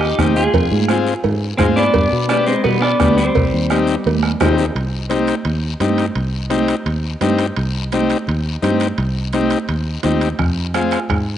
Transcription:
Already playing: fingered electric bass D#2, clean electric guitar D#4 G4
0.01 bombo rim
0.18 fingered electric bass D#2, transistor combo organ C4 D#4 G4, bombo low, bombo rim, high conga, short guiro
0.36 clean electric guitar F4 G#4, high conga, short guiro
0.53 fingered electric bass F2, bombo low, cowbell, high conga, low conga, long guiro
0.71 fingered electric bass G#2, high conga
0.88 transistor combo organ C4 F4 G#4, bombo rim, high conga, short guiro
1.07 short guiro
1.23 fingered electric bass G#2, cowbell, high conga, low conga, long guiro
1.57 fingered electric bass G#2, clean electric guitar G#3 C4, transistor combo organ C4 F4 G#4, bombo low, bombo rim, high conga, short guiro
1.76 clean electric guitar B3 D4, short guiro
1.94 fingered electric bass G2, bombo low, cowbell, high conga, long guiro
2.12 fingered electric bass B2
2.29 clean electric guitar B3 D4, transistor combo organ B3 D4 G4, bombo rim, high conga, short guiro
2.46 clean electric guitar G#3 C4, short guiro
2.64 fingered electric bass B2, clean electric guitar G3 B3, cowbell, high conga, low conga, long guiro
2.81 clean electric guitar B3 D4, bombo rim
3.00 fingered electric bass D2, transistor combo organ B3 D4 G4, bombo low, bombo rim, high conga, short guiro
3.17 clean electric guitar G3 C4, high conga, short guiro
3.35 fingered electric bass C2, bombo low, cowbell, high conga, long guiro
3.53 fingered electric bass D#2
3.70 transistor combo organ C4 D#4 G4, bombo rim, high conga, short guiro
3.87 short guiro
3.95 clean electric guitar B3
4.04 fingered electric bass D#2, cowbell, high conga, long guiro
4.23 bombo rim
4.40 fingered electric bass D#2, transistor combo organ C4 D#4 G4, bombo low, bombo rim, low conga, low timbale, short guiro
4.58 low conga, short guiro
4.75 fingered electric bass C2, high conga, high timbale, long guiro
5.09 transistor combo organ C4 D#4 G4, high conga, high timbale, short guiro
5.27 high timbale, short guiro
5.45 fingered electric bass D#2, high conga, high timbale, long guiro
5.80 fingered electric bass G2, transistor combo organ C4 D#4 G4, high conga, high timbale, short guiro
5.98 high timbale, short guiro
6.15 fingered electric bass C2, high conga, high timbale, long guiro
6.50 transistor combo organ C4 D#4 G4, high conga, high timbale, short guiro
6.68 high timbale, short guiro
6.86 fingered electric bass D#2, high conga, high timbale, long guiro
7.21 fingered electric bass G2, transistor combo organ C4 D#4 G4, high conga, high timbale, short guiro
7.39 high timbale, short guiro
7.56 fingered electric bass C2, high conga, high timbale, long guiro
7.92 transistor combo organ C4 D#4 G4, high conga, high timbale, short guiro
8.10 high timbale, short guiro
8.27 fingered electric bass D#2, high conga, high timbale, long guiro
8.62 fingered electric bass G2, transistor combo organ C4 D#4 G4, high conga, high timbale, short guiro
8.80 high timbale, short guiro
8.98 fingered electric bass C2, high timbale, long guiro
9.33 transistor combo organ C4 D#4 G4, high conga, high timbale, short guiro
9.50 high timbale, short guiro
9.68 fingered electric bass D#2, high timbale, long guiro
10.03 fingered electric bass D#2, transistor combo organ C4 D#4 G4, high conga, high timbale, low timbale, short guiro
10.21 high timbale, short guiro
10.39 fingered electric bass F2, bombo low, bombo rim, high conga, high timbale, long guiro
10.74 transistor combo organ C4 F4 G#4, bombo rim, high conga, high timbale, short guiro
10.91 bombo rim, high timbale, short guiro
11.09 fingered electric bass G#2, bombo low, bombo rim, high timbale, long guiro

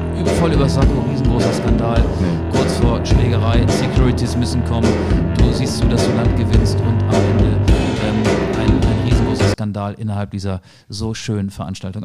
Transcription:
Already playing: picked electric bass E1
0.25 picked electric bass E1, snare, open hi-hat
0.54 picked electric bass E2, kick
0.82 picked electric bass D2, kick, open hi-hat
1.10 picked electric bass D2
1.25 kick
1.38 picked electric bass D2, snare, open hi-hat
1.68 picked electric bass D2, kick
1.96 picked electric bass E1, kick, open hi-hat
2.24 picked electric bass E1
2.53 picked electric bass E1, snare, open hi-hat
2.82 picked electric bass E1, kick
3.11 picked electric bass G1, kick, open hi-hat
3.38 picked electric bass G1
3.53 kick
3.67 picked electric bass D2, snare, open hi-hat
3.96 picked electric bass E1, kick
4.25 picked electric bass E1, open hi-hat
4.52 picked electric bass E1
4.81 picked electric bass E1, snare, open hi-hat
5.10 picked electric bass E2, kick
5.39 picked electric bass D2, kick, open hi-hat
5.68 picked electric bass D2
5.82 kick
5.96 picked electric bass D2, snare, open hi-hat
6.25 picked electric bass F#1, kick
6.53 picked electric bass G1, kick, open hi-hat
6.82 picked electric bass G1
7.10 picked electric bass G1, snare, open hi-hat
7.39 picked electric bass G1, kick
7.68 picked electric bass C2, kick, crash
7.96 picked electric bass C2, ride
8.24 picked electric bass C2, snare, ride
8.53 picked electric bass C2, ride
8.68 kick
8.82 picked electric bass C2, kick, ride
9.11 picked electric bass C2, kick, ride
9.39 picked electric bass G1, snare, ride

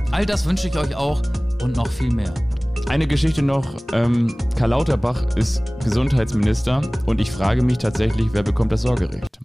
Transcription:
Already playing: analog synth bass A#1, analog synth pad A#3 F4 C5 F5
0.07 marimba F4, closed hi-hat, mid tom, muted conga
0.22 marimba F3, closed hi-hat, high conga, cabasa
0.32 analog synth bass A#1, marimba A#3, kick, closed hi-hat, cabasa
0.47 muted conga, low conga, cabasa
0.57 analog synth bass A#1, kalimba C#5, high conga
0.73 marimba F4, kalimba C#5, closed hi-hat, high conga, cabasa
0.83 kick, cross-stick, closed hi-hat, muted conga, cabasa
0.99 cabasa
1.09 marimba F4, kick
1.24 marimba F3, closed hi-hat, muted conga, cabasa
1.34 marimba F4, kick, closed hi-hat, high conga, cabasa
1.50 cabasa
1.60 marimba G#4, kalimba A#4, closed hi-hat, muted conga
1.74 analog synth bass C#2, closed hi-hat, mid tom, high conga, low conga, cabasa
1.85 kick, cross-stick, closed hi-hat, cabasa
2.00 marimba C#4, cross-stick, cabasa
2.10 marimba F4, closed hi-hat, muted conga
2.25 marimba F3, closed hi-hat, low conga, cabasa
2.36 analog synth bass A#1, marimba A#3, kick, closed hi-hat, mid tom, cabasa
2.51 muted conga, low conga, cabasa
2.61 analog synth bass A#1, closed hi-hat, high conga
2.76 marimba F4, kalimba G#4, closed hi-hat, high conga, cabasa
2.87 kick, cross-stick, closed hi-hat, cabasa
3.02 cabasa
3.12 marimba F4, kick, closed hi-hat
3.27 marimba F3, closed hi-hat, muted conga, cabasa
3.37 marimba F4, closed hi-hat, mid tom, high conga, cabasa
3.53 cabasa
3.63 marimba A#3, closed hi-hat, muted conga, low conga
3.78 closed hi-hat, cabasa
3.88 marimba F4, cross-stick, closed hi-hat, high conga, cabasa
4.03 marimba C#4, cross-stick, low conga, cabasa
4.14 marimba A#3, kalimba F4, closed hi-hat, mid tom, muted conga
4.28 marimba D#4, kalimba F4, closed hi-hat, high conga, cabasa
4.39 analog synth bass A#1, marimba A#3, felt piano C#4 F4 G#4 C5, analog synth pad C#4, kick, closed hi-hat, cabasa
4.54 muted conga, low conga, cabasa
4.64 analog synth bass A#1, high conga
4.79 felt piano C#4 F4 G#4 C5, marimba F4, closed hi-hat, high conga, cabasa
4.90 kick, cross-stick, closed hi-hat, muted conga, cabasa
5.06 cabasa
5.15 felt piano C#4 F4 G#4 C5, marimba F4, kick
5.30 marimba F3, closed hi-hat, muted conga, cabasa
5.41 marimba F4, kick, closed hi-hat, high conga, cabasa
5.56 felt piano C#4 F4 G#4 C5, cabasa
5.66 marimba G#4, closed hi-hat, muted conga
5.80 analog synth bass C#2, closed hi-hat, mid tom, high conga, low conga, cabasa
5.92 felt piano C#4 F4 G#4 C#5, kick, cross-stick, closed hi-hat, cabasa
6.07 marimba C#4, cross-stick, cabasa
6.17 marimba F4, closed hi-hat, muted conga
6.32 marimba F3, closed hi-hat, low conga, cabasa
6.43 analog synth bass A#1, marimba A#3, felt piano C#4 F4 G#4 C5, kick, closed hi-hat, cabasa
6.57 muted conga, cabasa
6.68 analog synth bass A#1, high conga
6.83 felt piano C#4 F4 G#4 C5, marimba F4, closed hi-hat, high conga, cabasa
6.93 kick, cross-stick, closed hi-hat, cabasa
7.09 cabasa
7.19 felt piano C#4 F4 G#4 C5, marimba F4, kick
7.34 marimba F3, closed hi-hat, muted conga, cabasa
7.44 analog synth bass A#1, marimba F4, kick, closed hi-hat, mid tom, high conga, cabasa
7.59 felt piano C#4 F4 G#4 C5, cabasa
7.70 marimba G#4, closed hi-hat, muted conga
7.84 closed hi-hat, cabasa
7.95 felt piano C#4 F4 G#4 C#5, kick, cross-stick, closed hi-hat, high conga, cabasa
8.10 marimba C#4, cross-stick, low conga, cabasa
8.21 marimba F4, closed hi-hat, mid tom, muted conga
8.35 marimba F3, closed hi-hat, high conga, cabasa
8.46 analog synth bass A#1, marimba A#3, felt piano C#4 F4 G#4 C5, kick, closed hi-hat, cabasa
8.61 muted conga, low conga, cabasa
8.71 analog synth bass A#1, high conga
8.86 felt piano C#4 F4 G#4 C5, marimba F4, closed hi-hat, high conga, cabasa
8.97 kick, cross-stick, closed hi-hat, muted conga, cabasa
9.12 cabasa
9.22 felt piano C#4 F4 G#4 C5, marimba F4, kick

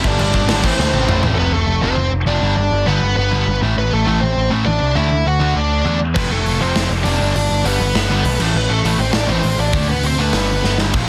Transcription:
0.04 picked electric bass G1, distorted electric guitar G2 D3 G3, lead electric guitar D4 D5, kick, crash
0.18 picked electric bass G1, distorted electric guitar G2 D3 G3, lead electric guitar D4 D5, crash
0.33 picked electric bass G1, lead electric guitar D4 D5, kick, crash
0.48 picked electric bass G#1, distorted electric guitar G2 D3 G3, snare, crash
0.63 picked electric bass A1, distorted electric guitar A2 E3 A3, lead electric guitar C4 C5, kick, crash
0.78 picked electric bass D2, distorted electric guitar A2 E3 A3, lead electric guitar C4 C5, snare
0.93 picked electric bass A1, high tom
1.07 picked electric bass A1, distorted electric guitar A2 E3 A3, mid tom
1.21 picked electric bass A1, distorted electric guitar A2 E3 A3, floor tom
1.35 picked electric bass F1, distorted electric guitar F2 C3 F3, lead electric guitar A4
1.39 lead electric guitar B3 B4
1.52 picked electric bass F1, lead electric guitar A3 A4
1.67 picked electric bass F1
1.82 picked electric bass F1, distorted electric guitar F2 C3 F3, lead electric guitar C4 C5
1.97 picked electric bass F1
2.12 picked electric bass F1
2.26 picked electric bass F1, distorted electric guitar F2 C3 F3, lead electric guitar D4 D5
2.42 picked electric bass G1, distorted electric guitar G2 D3 G3
2.56 picked electric bass G1, lead electric guitar D4 D5
2.72 picked electric bass G1
2.87 picked electric bass G1, distorted electric guitar G2 D3 G3, lead electric guitar B3 B4
3.02 picked electric bass G1
3.16 picked electric bass G1, lead electric guitar B3 B4
3.31 distorted electric guitar G2 D3 G3
3.46 picked electric bass G1
3.61 picked electric bass A1, distorted electric guitar A2 E3 A3
3.77 picked electric bass A1, lead electric guitar B3 B4
3.93 picked electric bass A1, lead electric guitar A3 A4
4.06 picked electric bass A1, distorted electric guitar A2 E3 A3
4.21 picked electric bass A1, lead electric guitar C4 C5
4.36 picked electric bass A1
4.51 picked electric bass A1, distorted electric guitar A2 E3 A3
4.66 picked electric bass A1, lead electric guitar D4 D5
4.81 picked electric bass C2
4.95 picked electric bass D2, distorted electric guitar D3 A3 D4, lead electric guitar E4 E5
5.12 picked electric bass D2
5.25 picked electric bass D2, lead electric guitar F#4 F#5
5.40 picked electric bass D2, distorted electric guitar D3 A3 D4
5.55 picked electric bass D2, lead electric guitar D4 D5
5.85 picked electric bass E2, distorted electric guitar D3 A3 D4
6.15 picked electric bass F1, distorted electric guitar F2 C3 F3, lead electric guitar B3 B4, kick, crash
6.31 picked electric bass F1, lead electric guitar A3 A4
6.46 picked electric bass F1, open hi-hat
6.60 picked electric bass F1, distorted electric guitar F2 C3 F3, lead electric guitar C4 C5
6.75 picked electric bass F1, snare, open hi-hat
6.90 picked electric bass F1
7.03 picked electric bass F1, distorted electric guitar F2 C3 F3, lead electric guitar D4 D5, open hi-hat
7.21 picked electric bass G1, distorted electric guitar G2 D3 G3
7.35 picked electric bass G1, lead electric guitar D4 D5, open hi-hat
7.50 picked electric bass G1
7.64 picked electric bass G1, distorted electric guitar G2 D3 G3, lead electric guitar B3 B4, open hi-hat
7.80 picked electric bass G1
7.94 picked electric bass G1, lead electric guitar B3 B4, snare, open hi-hat
8.10 distorted electric guitar G2 D3 G3
8.24 picked electric bass B1, open hi-hat
8.40 picked electric bass A1, distorted electric guitar A2 E3 A3, crash
8.54 picked electric bass A1, lead electric guitar B3 B4
8.69 picked electric bass A1, lead electric guitar A3 A4
8.83 picked electric bass A1, distorted electric guitar A2 E3 A3, open hi-hat
8.98 picked electric bass A1, lead electric guitar C4 C5
9.11 picked electric bass A1, lead electric guitar D4 D5, snare, open hi-hat
9.26 picked electric bass A1, distorted electric guitar A2 E3, lead electric guitar C4 C5
9.31 distorted electric guitar A3
9.43 picked electric bass A1, open hi-hat
9.58 picked electric bass A1, lead electric guitar D4 D5
9.73 picked electric bass D2, distorted electric guitar D3 A3 D4, kick, open hi-hat
9.88 picked electric bass D2, lead electric guitar B3 B4
10.03 picked electric bass D2, lead electric guitar C4 C5, open hi-hat
10.18 picked electric bass D2, distorted electric guitar D3 A3 D4, lead electric guitar B3 B4
10.33 picked electric bass G1, distorted electric guitar G2 D3 G3, snare, open hi-hat
10.64 picked electric bass G1, snare
10.78 distorted electric guitar G2 D3 G3, snare
10.93 picked electric bass A#1, distorted electric guitar A#2 F3 A#3, kick, crash

